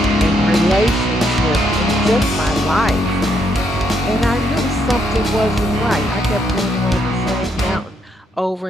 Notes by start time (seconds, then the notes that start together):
Already playing: C#2 G#2 C#3 G#3 F4
0.04 C#1 C#2 G#2 C#3, kick
0.21 F1, kick, crash
0.39 B1
0.54 A#1, snare, crash
0.70 B1 B2 F#3 B3 D#4 F#4, kick
0.74 B3 B4
0.88 B1, kick, crash
1.05 B1
1.20 B1 B2 F#3 B3, snare, crash
1.38 B1, kick
1.54 C#1 C#2 G#2 C#3 G#3 F4, kick, snare
1.72 C#1, snare
1.88 C#1, snare
2.03 G#1 C#2 G#2 C#3, snare
2.20 F#1 F#2 C#3 F#3 A#3, kick, crash
2.25 C#4 F#4
2.39 F#1
2.47 kick
2.56 F#1, snare, open hi-hat
2.73 F#1
2.88 F#1, kick, open hi-hat
3.04 F#1 F#2 C#3 F#3
3.21 B1 F#2 C#3 F#3, snare, open hi-hat
3.40 F#1
3.54 F#1 F#2 C#3 F#3 A#3 C#4, kick, open hi-hat
3.58 F#3 F#4
3.74 F#1
3.81 kick
3.90 F#1, snare, open hi-hat
4.08 F#1
4.23 F#1, kick, open hi-hat
4.39 F#1 F#2 C#3 F#3
4.56 F#1 F#2 C#3 F#3, snare, open hi-hat
4.76 C2
4.89 C#1 C#2 G#2 C#3 G#3 F4, kick, open hi-hat
4.94 C#3
5.08 C#1
5.16 kick
5.25 C#1, snare, open hi-hat
5.41 C#1
5.58 C#1, kick, open hi-hat
5.73 C#1 G#2 C#3
5.78 C#2
5.90 C#1 C#2 G#2 C#3, snare, open hi-hat
6.06 B1 B2 F#3 B3 D#4 F#4 B4
6.11 B3
6.24 B1, kick, open hi-hat
6.42 B1
6.50 kick
6.57 B1, snare, open hi-hat
6.77 B1
6.92 B1 B2 F#3 B3, kick, snare
7.08 B1 B2 F#3 B3
7.26 B1, snare
7.43 D#1, snare
7.58 C#1 C#2 G#2 C#3 G#3 F4, kick, crash